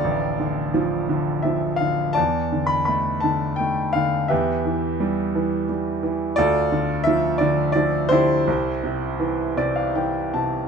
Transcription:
0.00 0.39 D3 medium
0.00 0.74 F3 medium
0.00 0.70 F4 medium
0.00 2.19 A4 medium
0.00 2.19 C5 medium
0.00 0.33 D5 medium
0.00 1.76 F5 medium
0.00 2.19 G5 medium
0.04 2.13 A1 medium
0.39 1.08 D3 soft
0.74 1.43 F3 medium
1.09 1.79 D3 medium
1.42 2.15 F3 soft
1.42 1.81 E5 medium
1.76 2.16 F5 medium
1.81 2.16 D3 soft
2.13 3.19 D5 medium
2.13 2.70 A5 medium
2.17 4.27 E2 medium
2.52 3.22 D3 soft
2.67 2.84 B5 medium
2.85 3.58 A3 medium
2.85 3.23 B5 medium
3.20 3.94 D3 medium
3.20 3.59 A5 medium
3.56 4.29 A3 soft
3.56 3.95 G5 medium
3.93 4.30 D3 soft
3.93 4.31 F5 medium
4.28 6.34 E2 medium
4.28 5.65 G4 medium
4.28 5.65 B4 medium
4.28 5.64 E5 medium
4.65 5.34 E3 soft
5.00 5.68 G3 medium
5.35 6.02 E3 medium
5.69 6.36 G3 soft
6.03 6.37 E3 soft
6.36 8.43 D2 medium
6.36 7.37 F4 medium
6.36 7.37 A4 medium
6.36 7.08 D5 medium
6.72 7.39 D3 soft
7.04 7.74 F3 medium
7.04 7.41 E5 medium
7.38 8.09 D3 medium
7.38 7.71 D5 medium
7.72 8.45 F3 medium
7.72 8.11 D5 medium
8.09 8.46 D3 soft
8.09 9.92 E4 medium
8.09 9.92 G4 medium
8.09 9.90 C5 medium
8.47 10.67 C2 medium
8.83 9.56 C3 medium
9.20 9.94 E3 medium
9.57 10.32 C3 medium
9.57 9.75 D5 medium
9.76 9.94 F5 soft
9.95 10.67 E3 soft
9.95 10.31 G5 medium
10.34 10.67 C3 soft
10.34 10.67 A5 medium

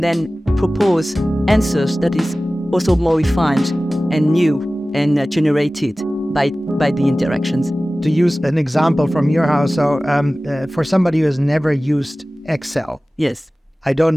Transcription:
0.00 0.35 G#3 loud
0.00 0.36 C#4 medium
0.00 0.36 F#4 loud
0.13 closed hi-hat loud
0.46 0.75 G#1 medium
0.46 1.14 G#3 medium
0.46 1.16 C#4 medium
0.46 1.17 F#4 loud
0.46 kick medium
0.81 snare loud
0.81 closed hi-hat medium
1.15 1.43 C#2 loud
1.15 1.48 F3 medium
1.15 1.48 G#3 medium
1.15 1.48 B3 medium
1.15 1.48 C#4 medium
1.15 1.49 G#4 loud
1.15 closed hi-hat soft
1.49 2.93 F3 loud
1.49 2.93 G#3 medium
1.49 2.94 B3 medium
1.49 2.94 C#4 medium
1.49 2.94 G#4 loud
1.49 kick loud
1.49 closed hi-hat medium
2.19 snare loud
2.19 closed hi-hat medium
2.88 kick loud
2.88 closed hi-hat loud
3.08 snare soft
3.22 3.54 F3 medium
3.22 3.55 G#3 medium
3.22 3.55 B3 loud
3.22 3.55 C#4 medium
3.22 3.56 G#4 loud
3.22 kick medium
3.56 3.88 F3 medium
3.56 3.89 G#3 medium
3.56 3.89 B3 medium
3.56 3.90 C#4 medium
3.56 3.90 G#4 medium
3.56 snare loud
3.56 closed hi-hat medium
3.89 4.23 F3 medium
3.89 4.23 G#3 medium
3.89 4.23 B3 medium
3.89 4.24 C#4 medium
3.89 4.24 G#4 medium
3.89 closed hi-hat soft
4.26 5.87 G#3 medium
4.26 5.87 C#4 medium
4.26 5.88 F#4 loud
5.97 6.66 G#3 medium
5.97 6.68 C#4 medium
5.97 6.68 F#4 loud
6.67 6.99 F3 medium
6.67 7.00 G#3 medium
6.67 7.00 B3 medium
6.67 7.00 C#4 medium
6.67 7.01 G#4 loud
7.01 8.45 F3 medium
7.01 8.45 G#3 medium
7.01 8.46 B3 medium
7.01 8.46 C#4 medium
7.01 8.46 G#4 loud
8.74 9.06 F3 medium
8.74 9.06 G#3 medium
8.74 9.07 B3 medium
8.74 9.07 C#4 medium
8.74 9.07 G#4 loud
9.08 9.39 F3 medium
9.08 9.40 G#3 medium
9.08 9.41 B3 medium
9.08 9.41 C#4 medium
9.08 9.42 G#4 medium
9.41 9.74 F3 medium
9.41 9.75 G#3 medium
9.41 9.75 B3 medium
9.41 9.75 C#4 medium
9.41 9.75 G#4 medium
9.77 12.84 A3 medium
9.77 12.84 C#4 medium
9.77 12.85 F#4 medium

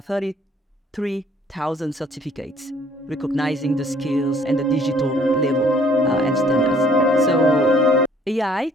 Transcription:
1.47 8.05 C#4 medium
2.51 8.05 C5 medium
3.69 8.05 D#5 medium
4.84 8.05 F5 medium
5.16 6.04 F4 medium
5.61 6.73 D#4 medium
5.61 7.19 C5 medium
6.07 6.95 G3 soft
6.54 8.05 A#3 soft
6.54 8.05 G4 medium
7.00 8.05 C#5 medium

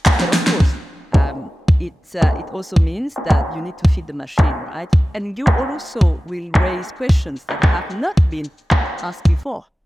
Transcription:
0.06 kick loud
0.06 clap loud
0.06 closed hi-hat medium
0.20 snare soft
0.20 closed hi-hat soft
0.33 snare medium
0.33 open hi-hat loud
0.47 snare medium
0.47 closed hi-hat soft
0.60 kick loud
1.14 kick loud
1.14 clap loud
1.41 shaker medium
1.55 shaker soft
1.68 kick loud
1.96 shaker medium
2.09 shaker soft
2.22 kick loud
2.22 clap loud
2.49 shaker medium
2.63 shaker soft
2.76 kick loud
3.03 shaker medium
3.17 clap soft
3.17 shaker soft
3.31 kick loud
3.31 clap loud
3.58 shaker medium
3.71 shaker soft
3.85 kick loud
4.11 shaker medium
4.25 shaker soft
4.39 kick loud
4.39 clap loud
4.66 shaker medium
4.80 shaker soft
4.93 kick loud
5.20 shaker medium
5.33 shaker soft
5.47 kick loud
5.47 clap loud
5.74 shaker medium
5.88 shaker soft
6.01 kick loud
6.15 shaker soft
6.28 shaker medium
6.42 shaker soft
6.55 kick loud
6.55 clap loud
6.69 shaker soft
6.82 shaker medium
6.96 shaker soft
7.09 kick loud
7.23 shaker soft
7.36 shaker medium
7.50 clap soft
7.50 shaker soft
7.63 kick loud
7.63 clap loud
7.63 shaker soft
7.77 shaker soft
7.90 shaker medium
8.04 shaker soft
8.17 kick loud
8.17 shaker soft
8.31 shaker soft
8.44 shaker medium
8.58 shaker soft
8.71 kick loud
8.71 clap loud
8.71 shaker soft
8.85 shaker soft
8.98 shaker medium
9.12 shaker soft
9.25 kick loud
9.25 shaker soft
9.39 shaker soft

